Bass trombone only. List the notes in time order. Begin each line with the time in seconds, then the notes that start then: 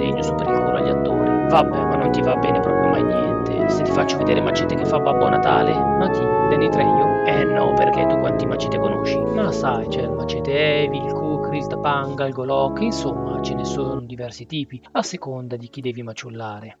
Already playing: C#2
0.17 D#2
0.48 B1
0.78 C#2
1.09 B1
1.40 C#2
1.71 D#2
2.02 B1
2.33 A#1
2.64 F#1
2.95 B1
3.26 A#1
3.57 G#1
3.88 F#1
4.19 G#1
4.50 F1
4.81 F#1
5.12 G#1
5.44 A1
5.75 C#2
6.06 B1
6.37 A1
6.68 G#1
7.00 A1
7.31 C2
7.62 C#2
7.94 C2
8.26 A1
8.57 A1
9.84 D#2
10.51 G#1
12.52 C#2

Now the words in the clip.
legno su per il culo agli attori. Vabbè, ma non ti va bene proprio mai niente. Se ti faccio vedere Macete che fa Babbo Natale? Ma chi? Danny Trejo? Eh no, perché tu quanti Macete conosci? Ma sai, c'è il Macete Heavy, il Kukri, il Tapanga, il Golok, insomma, ce ne sono diversi tipi, a seconda di chi devi maciullare.